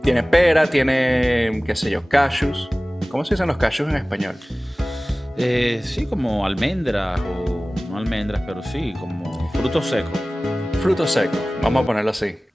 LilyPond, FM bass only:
\new Staff \with { instrumentName = "FM bass" } { \clef bass \time 4/4 \key e \major \tempo 4 = 101 e,8 e,8 r16 cis,16 r16 dis,16 e,8 dis,8 e,8 e,8 | fis,8 fis,8. r16 e,8. r16 fis,8 r8 b,,8 | cis,8 cis,8 r16 gis,,16 r16 b,,16 cis,8 b,,8 cis,8 a,,8 | b,,8 b,,8. r16 a,,8. r16 b,,8 r8 dis,8 |
e,8 r16 e,16 r8 gis,8 fis,8 r4 e,8 | }